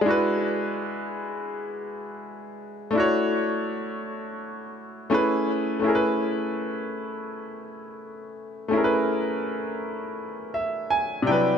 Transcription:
\new Staff \with { instrumentName = "Grand piano" } { \time 4/4 \key a \major \tempo 4 = 83 << { r1 | r1 | r1 | r2 r8 e''8 gis''8 g''8 | } \\ { <gis d' e' fis' b'>1 | <a d' e' fis' cis''>2. <a cis' e' gis' b'>4 | <a cis' e' gis' bes' b'>1 | <a cis' e' gis' bes' b'>2.~ <a cis' e' gis' bes' b'>8 <c fis g d' e' b'>8 | } >> }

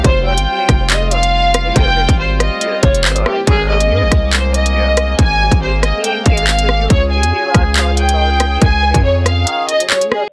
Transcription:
<<
  \new Staff \with { instrumentName = "Violin section" } { \time 4/4 \key aes \major \tempo 4 = 140 c''8 g''4. ees''8 f''4. | g''4 c''8 ees''4 des''8 c''8 g'8 | aes'8 ees''4. c''8 ees''4. | aes''4 c''8 ees''8 g''8 f''4. |
des''8 aes''4. f''8 g''4. | aes''4 des''8 f''4 ees''8 des''8 aes'8 | }
  \new Staff \with { instrumentName = "Brass ensemble" } { \time 4/4 \key aes \major <g c' f'>1~ | <g c' f'>1 | <aes bes>1~ | <aes bes>1 |
<des des' f' aes'>1~ | <des des' f' aes'>1 | }
  \new Staff \with { instrumentName = "808-style bass" } { \clef bass \time 4/4 \key aes \major f,,8. aes,,16 r8 f,,2~ f,,8 | f,,8. aes,,4 r8. f,,8 aes,,8 r8 | aes,,4 aes,16 aes,,16 c,2~ c,8 | aes,,8. aes,,4 r8. aes,,4. |
des,8. f,16 r8 des,2~ des,8 | des,8. f,4~ f,16 r2 | }
  \new DrumStaff \with { instrumentName = "Drums" } \drummode { \time 4/4 <hh bd>8. hh16 r8 <hh bd ss>8 <hc hh>8 hh16 hh16 r8 <hh ss>8 | <hh bd>8. <hh bd>16 r8 <hh ss>8 hh8 <hh bd>16 hh16 hc16 hh16 ss8 | <hh bd>8. hh16 r8 <hh bd ss>8 <hc hh>8 hh16 hh16 r8 <hh ss>8 | <hh bd>8. <hh bd>16 r8 <hh ss>8 hh8 <hh bd>16 hh16 hc16 hh16 ss8 |
<hh bd>8. hh16 r8 <hh bd ss>8 <hc hh>8 hh16 hh16 r8 <hh ss>8 | <hh bd>8. <hh bd>16 r8 <hh ss>8 hh8 hh16 hh16 hc16 hh16 ss8 | }
>>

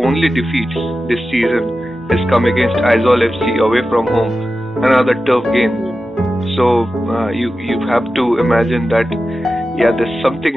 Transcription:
\new Staff \with { instrumentName = "Grand piano" } { \time 3/4 \key e \mixolydian \tempo 4 = 87 << { gis'2 b'4 | a'8 b'16 cis''16 d''4 a'4 | b'2 cis''4 | gis'2 r4 |
b'4. fis''8 e''4 | } \\ { e,4 <b e' gis'>4 <b e' gis'>4 | fis,4 <a d' a'>4 <a d'>4 | a,4 <a cis' a'>4 <a cis' a'>4 | fis,4 <a cis' gis'>4 <a cis' gis'>4 |
e,4 <gis e'>4 <gis e'>4 | } >> }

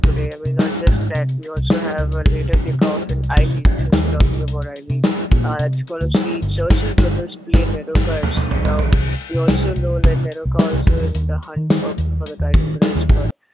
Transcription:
<<
  \new Staff \with { instrumentName = "Fingered electric bass" } { \clef bass \time 4/4 \key c \minor \tempo 4 = 108 c,8 r16 c16 r8 aes,8 c8 r16 c,16 r8 des,8 | c,8 r16 c16 r8 c,8 c8 r16 c,16 ees,8 c,8~ | c,8 r16 c16 r8 bes,8 c8 r16 d,16 r8 g,,8 | g,,8 g,,8 r8 g,,8 r16 g,,8 r4 r16 |
c,8 r16 c16 c,8 c,8 c8 r16 c,16 r16 c,16 ees,16 e,16 | ees,8 r16 ees8 r16 ees,8 r16 ees,16 ees8 r16 ees,16 aes,,16 a,,16 | }
  \new DrumStaff \with { instrumentName = "Drums" } \drummode { \time 4/4 <hh bd>16 hh16 hh16 hh16 sn16 hh16 <hh bd>16 hh16 hh16 hh16 hh16 hh16 sn16 hh16 hh16 hh16 | <hh bd>16 hh16 <hh bd>16 hh16 sn16 hh16 hh16 hh16 <hh bd>16 hh16 <hh bd>16 hh16 sn16 hh16 <hh bd>16 hh16 | hh16 hh16 hh16 hh16 <sn tamb>16 hh16 <hh bd>16 hh16 hh16 hh16 hh16 hh16 <sn tamb>16 hh16 hh16 hh16 | <cymc bd sn>8 <bd sn>8 r8 <bd sn>8 r16 <cymc bd sn>8 toml16 toml16 tomfh16 tomfh16 tomfh16 |
<cymc bd>8 hh8 <hh sn tamb>8 hh8 <hh bd>8 hh8 <hh sn tamb>8 <hho bd>8 | hh8 hh8 <hh sn tamb>8 hh8 hh8 <hh bd>8 <hh sn tamb>8 <hho bd>8 | }
>>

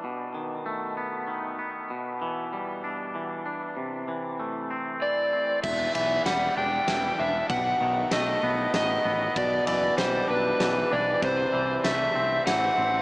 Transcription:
<<
  \new Staff \with { instrumentName = "Electric slide guitar" } { \time 3/4 \key e \minor \tempo 4 = 96 r2. | r2. | r2 d''4 | e''8 e''8 fis''8 g''4 e''8 |
fis''4 dis''4 dis''4 | d''8 d''8 c''8 b'4 d''8 | c''4 e''4 fis''4 | }
  \new Staff \with { instrumentName = "Clean electric guitar" } { \clef bass \time 3/4 \key e \minor b,8 dis8 a8 b8 dis8 b8 | b,8 e8 g8 d'8 e8 d'8 | c8 e8 a8 c'8 e8 c'8 | e,8 e8 g8 d'8 e8 d'8 |
b,8 dis8 a8 b8 dis8 b8 | b,8 e8 g8 d'8 e8 d'8 | c8 e8 a8 c'8 e8 c'8 | }
  \new Staff \with { instrumentName = "Picked electric bass" } { \clef bass \time 3/4 \key e \minor r2. | r2. | r2. | e,,8 b,,8 e,,8 e,,8 e,,8 e,,8 |
b,,8 b,,8 b,,8 b,,8 a,,8 a,,8 | b,,8 fis,,8 b,,8 b,,8 b,,8 b,,8 | c,8 c,8 c,8 c,8 a,,8 a,,8 | }
  \new DrumStaff \with { instrumentName = "Drums" } \drummode { \time 3/4 r4 r4 r4 | r4 r4 r4 | r4 r4 r4 | <cymc bd>8 cymr8 <cymr sn>4 <cymr sn>4 |
<bd cymr>4 <cymr sn>4 <cymr sn>4 | <bd cymr>8 cymr8 <cymr sn>4 <cymr sn>4 | <bd cymr>4 <cymr sn>4 <cymr sn>4 | }
>>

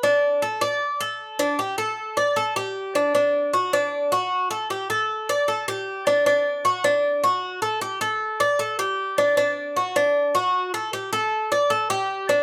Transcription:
\new Staff \with { instrumentName = "Cuban tres" } { \time 4/4 \key d \mixolydian \tempo 4 = 154 d'4 a'8 d''4 a'4 d'8 | g'8 a'4 d''8 a'8 g'4 d'8 | d'4 fis'8 d'4 fis'4 a'8 | g'8 a'4 d''8 a'8 g'4 d'8 |
d'4 fis'8 d'4 fis'4 a'8 | g'8 a'4 d''8 a'8 g'4 d'8 | d'4 fis'8 d'4 fis'4 a'8 | g'8 a'4 d''8 a'8 g'4 d'8 | }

